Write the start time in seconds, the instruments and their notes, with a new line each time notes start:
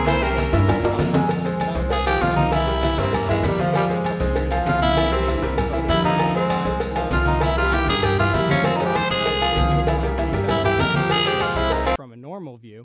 Already playing: upright bass C2
0.06 grand piano E3 E4 E5, horn section E4 C5, cowbell, high conga, low agogo, long guiro, maracas
0.22 grand piano G3 G4 G5, horn section C#4 A#4, high conga, maracas
0.37 cowbell, high conga, low agogo, short guiro, maracas
0.53 upright bass G2, grand piano E4 E5 E6, cowbell, high bongo, high conga, low agogo, short guiro, maracas
0.69 cowbell, high bongo, high conga, low conga, high timbale, low agogo, long guiro, maracas
0.83 upright bass G2, grand piano A#3 A#4 A#5, high conga, high timbale, maracas
0.98 upright bass F2, cowbell, low bongo, high conga, low timbale, low agogo, short guiro, maracas
1.13 grand piano G#3 G#4 G#5, cowbell, low bongo, high conga, low timbale, short guiro, maracas
1.29 cowbell, high conga, low agogo, maracas
1.44 grand piano G#3 G#4 C5, high conga, low agogo, maracas
1.60 cowbell, high conga, low agogo, maracas
1.75 upright bass C2, grand piano G#3 G#4 C5, cowbell, high conga, maracas
1.90 tenor saxophone G#4, cowbell, high conga, low agogo, maracas
2.06 grand piano F3 F4 F5, tenor saxophone G4, cowbell, high conga, low agogo, maracas
2.21 upright bass C2, grand piano F3 F4 F5, tenor saxophone F4, cowbell, high conga, low timbale, maracas
2.36 tenor saxophone D#4, cowbell, high conga, maracas
2.52 grand piano E3 E4 E5, tenor saxophone E4, cowbell, high conga, low agogo, maracas
2.67 grand piano G3 G4 A#4, high conga
2.82 grand piano E3 E4 E5, cowbell, high conga, low agogo, maracas
2.98 upright bass G2, grand piano G3 G4 A#4, tenor saxophone C4, cowbell, high conga, low agogo, maracas
3.13 tenor saxophone A#3, cowbell, high conga, low conga, low agogo, maracas
3.29 grand piano E3 E4 E5, tenor saxophone G#3, high conga, low conga
3.43 upright bass F2, grand piano G3 G4 A#4, tenor saxophone G3, cowbell, high conga, low timbale, low agogo, maracas
3.58 grand piano F3 F4 F5, tenor saxophone F3, cowbell, high conga, maracas
3.74 tenor saxophone G3, cowbell, high conga, low agogo, maracas
3.89 grand piano G#3 G#4 C5, high conga, low agogo
4.04 cowbell, high conga, low agogo, maracas
4.20 upright bass C2, grand piano G#3 G#4 C5, cowbell, high conga, maracas
4.36 cowbell, high conga, low agogo, maracas
4.51 grand piano F3 F4 F5, cowbell, high conga, low agogo, maracas
4.66 upright bass C2, grand piano F3 F4 F5, tenor saxophone F4, cowbell, high conga, low timbale, maracas
4.82 tenor saxophone E4, cowbell, high conga, maracas
4.97 grand piano E3 E4 E5, cowbell, high conga, low agogo, maracas
5.12 grand piano G3 G4 A#4, tenor saxophone C4, high conga, maracas
5.27 grand piano E3 E4 E5, cowbell, high conga, low agogo, maracas
5.42 upright bass C2, grand piano G3 G4 A#4, cowbell, high conga, low agogo, maracas
5.58 cowbell, high conga, low conga, low agogo, maracas
5.72 grand piano E3 E4 E5, high conga, maracas
5.88 upright bass F2, grand piano G3 G4 A#4, tenor saxophone E4, cowbell, high conga, low agogo, maracas
6.04 grand piano F3 F4 F5, tenor saxophone D#4, cowbell, high conga, maracas
6.19 cowbell, high conga, low agogo, maracas
6.35 grand piano G#3 G#4 C5, tenor saxophone C4, high conga, low agogo
6.50 cowbell, high conga, low agogo, maracas
6.65 upright bass C2, grand piano G#3 G#4 C5, cowbell, high conga, maracas
6.80 cowbell, high conga, low agogo, maracas
6.96 grand piano F3 F4 F5, cowbell, high conga, low agogo, maracas
7.11 upright bass C2, grand piano F3 F4 F5, tenor saxophone F4, cowbell, high conga, low timbale, maracas
7.26 tenor saxophone D#4, cowbell, high conga, maracas
7.41 grand piano E3 E4 E5, tenor saxophone E4, cowbell, high conga, low agogo, maracas
7.57 grand piano G3 G4 A#4, tenor saxophone F4, high conga
7.72 grand piano E3 E4 E5, tenor saxophone G4, cowbell, high conga, low agogo, maracas
7.87 upright bass G2, grand piano G3 G4 A#4, tenor saxophone G#4, cowbell, high conga, low agogo, maracas
8.03 tenor saxophone G4, cowbell, high conga, low conga, low agogo, maracas
8.18 grand piano E3 E4 E5, tenor saxophone F4, high conga, low conga, maracas
8.34 upright bass F2, grand piano G3 G4 A#4, tenor saxophone E4, cowbell, high conga, low agogo, maracas
8.49 grand piano F3 F4 F5, tenor saxophone C#4, cowbell, high conga, maracas
8.64 tenor saxophone C4, cowbell, high conga, low agogo, maracas
8.76 tenor saxophone D#4, low agogo
8.80 grand piano G#3 G#4 C5, high conga, maracas
8.86 tenor saxophone G4
8.95 tenor saxophone C5, cowbell, high conga, low agogo, maracas
9.10 upright bass C2, grand piano G#3 G#4 C5, tenor saxophone G#4, cowbell, high conga, maracas
9.26 cowbell, high conga, low agogo, maracas
9.41 grand piano F3 F4 F5, cowbell, high conga, low agogo
9.55 upright bass C2, grand piano F3 F4 F5, cowbell, high conga, maracas
9.72 cowbell, high conga, maracas
9.87 grand piano E3 E4 E5, cowbell, high conga, low agogo, maracas
10.03 grand piano G3 G4 A#4, high conga
10.18 grand piano E3 E4 E5, cowbell, high conga, low agogo, maracas
10.32 upright bass G2, grand piano G3 G4 A#4, cowbell, high conga, low agogo, maracas
10.48 tenor saxophone E4, cowbell, high conga, low conga, low agogo, maracas
10.64 grand piano E3 E4 E5, tenor saxophone G4, high conga, low conga
10.78 upright bass F2, grand piano G3 G4 A#4, tenor saxophone A#4, cowbell, high conga, low timbale, low agogo, maracas
10.94 grand piano F3 F4 F5, tenor saxophone G4, cowbell, high conga, maracas
11.10 tenor saxophone G#4, cowbell, high conga, low agogo, long guiro, maracas
11.25 grand piano G#3 G#4 C5, tenor saxophone G4, high conga, low agogo, maracas
11.40 tenor saxophone F4, cowbell, high conga, low agogo, short guiro, maracas
11.55 upright bass C2, grand piano G#3 G#4 C5, tenor saxophone E4, cowbell, high conga, short guiro, maracas
11.70 tenor saxophone D#4, cowbell, high conga, low agogo, long guiro, maracas
11.86 grand piano F3 F4 F5, tenor saxophone C4, cowbell, high conga, low agogo, maracas